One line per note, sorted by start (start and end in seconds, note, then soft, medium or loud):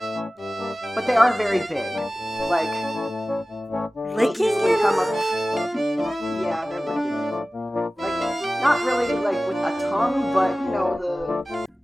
0.00 0.26 A2 medium
0.00 0.15 E5 medium
0.15 0.27 E3 medium
0.15 0.26 A3 medium
0.15 0.27 C#4 medium
0.38 0.71 G2 medium
0.38 0.85 E5 medium
0.60 0.71 G3 medium
0.60 0.71 A#3 medium
0.60 0.71 D4 medium
0.82 1.16 G2 medium
0.82 1.30 G5 medium
1.04 1.10 A#3 medium
1.04 1.11 D4 medium
1.16 1.28 G3 medium
1.16 1.28 A#3 medium
1.16 1.28 D4 medium
1.26 1.60 G2 medium
1.26 1.73 F5 medium
1.50 1.62 G3 medium
1.50 1.62 A#3 medium
1.50 1.62 D4 medium
1.73 2.06 G2 medium
1.73 2.00 G5 medium
1.94 2.06 G3 medium
1.94 2.06 A#3 medium
1.94 2.07 D4 medium
1.94 3.54 A5 loud
2.17 2.51 A2 medium
2.39 2.51 E3 medium
2.39 2.51 A3 medium
2.39 2.51 C#4 medium
2.61 2.95 A2 medium
2.82 2.89 A3 medium
2.82 2.90 C#4 medium
2.94 3.07 E3 medium
2.94 3.06 A3 medium
2.94 3.06 C#4 medium
3.06 3.40 A2 medium
3.27 3.40 E3 medium
3.27 3.40 A3 medium
3.27 3.41 C#4 medium
3.49 3.84 A2 medium
3.73 3.85 E3 medium
3.73 3.85 A3 medium
3.73 3.85 C#4 medium
3.96 4.30 D3 medium
4.18 4.31 F3 medium
4.18 4.30 A3 medium
4.18 4.30 D4 medium
4.41 4.75 A2 medium
4.41 4.64 G4 medium
4.46 4.68 G5 medium
4.62 4.75 F3 medium
4.62 4.74 A3 medium
4.62 4.75 D4 medium
4.66 4.86 A4 medium
4.66 4.92 A5 loud
4.84 5.18 D3 medium
4.84 5.10 A#4 medium
4.90 5.11 A#5 medium
5.07 5.20 F3 medium
5.07 5.19 A3 medium
5.07 5.20 D4 medium
5.07 5.56 A4 medium
5.13 5.59 A5 loud
5.31 5.65 A2 medium
5.53 5.64 F3 medium
5.53 5.64 A3 medium
5.53 5.65 D4 medium
5.53 5.78 F4 medium
5.57 5.76 F5 medium
5.75 6.09 D3 medium
5.75 6.00 D4 medium
5.75 5.97 D5 medium
5.98 6.09 F3 medium
5.98 6.09 A3 medium
5.98 6.09 D4 medium
5.98 6.20 E4 medium
5.98 6.46 E5 medium
6.21 6.54 A2 medium
6.21 6.42 E4 medium
6.43 6.54 F3 medium
6.43 6.54 A3 medium
6.43 6.54 D4 medium
6.43 6.52 D5 medium
6.51 6.64 E5 medium
6.62 6.98 D3 medium
6.62 6.72 D5 medium
6.71 6.79 E5 medium
6.77 6.88 D5 medium
6.87 6.98 F3 medium
6.87 6.98 A3 medium
6.87 6.98 D4 medium
6.87 6.98 E5 medium
6.95 7.29 D4 medium
6.95 7.33 D5 medium
7.10 7.42 A2 medium
7.31 7.42 F3 medium
7.31 7.42 A3 medium
7.31 7.43 D4 medium
7.53 7.87 A#2 medium
7.75 7.87 F3 medium
7.75 7.87 A#3 medium
7.75 7.87 D4 medium
7.98 8.31 F2 medium
7.98 8.40 E4 medium
7.98 8.23 E5 medium
8.20 8.31 F3 medium
8.20 8.31 A#3 medium
8.20 8.31 D4 medium
8.20 8.45 F5 loud
8.41 8.76 A#2 medium
8.41 8.64 G4 medium
8.41 8.67 G5 loud
8.63 8.75 F3 medium
8.63 8.75 A#3 medium
8.63 8.75 D4 medium
8.63 9.05 F4 medium
8.63 9.11 F5 loud
8.87 9.20 F2 medium
9.09 9.20 F3 medium
9.09 9.20 A#3 medium
9.09 9.31 D4 medium
9.09 9.20 D4 medium
9.09 9.30 D5 medium
9.28 9.64 A#2 medium
9.28 9.52 C#4 medium
9.28 9.51 C#5 medium
9.51 9.63 F3 medium
9.51 9.64 A#3 medium
9.51 9.97 D4 medium
9.51 9.64 D4 medium
9.51 9.94 D5 medium
9.74 10.07 F2 medium
9.96 10.08 F3 medium
9.96 10.08 A#3 medium
9.96 10.81 C#4 medium
9.96 10.08 D4 medium
9.96 10.82 C#5 medium
10.20 10.52 A#2 medium
10.40 10.52 F3 medium
10.40 10.52 A#3 medium
10.40 10.52 D4 medium
10.63 10.96 F2 medium
10.84 10.96 F3 medium
10.84 10.96 A#3 medium
10.84 10.96 D4 medium
11.07 11.40 D3 medium
11.28 11.40 F3 medium
11.28 11.40 A3 medium
11.28 11.40 D4 loud
11.46 11.56 G5 medium
11.50 11.66 A2 medium
11.50 11.66 F4 medium
11.54 11.66 F5 medium